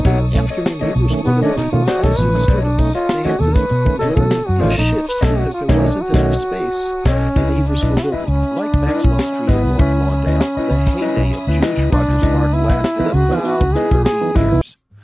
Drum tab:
CC |----------------|----------------|--x-----------x-|x---------------|
HH |x-xxx-xxx-x-x-o-|x-xxx-xxx-x-x-o-|----------------|--xxx-xxx-x-x-o-|
SD |---oo--o--o-oo-o|---oo--o--o-o-o-|--o--o--o-----o-|---oo-----o-o-o-|
BD |o-o----------o--|o-o----o-o-o----|--o--o--o-----o-|o--o-----o-o--o-|

CC |----------------|----------------|
HH |x-xxx-xxx-x-x-o-|x-xxx-xxx-x-x-o-|
SD |---oo--o--o-o--o|---oo--o--o-o-o-|
BD |o------o------o-|o--o-----o-o--o-|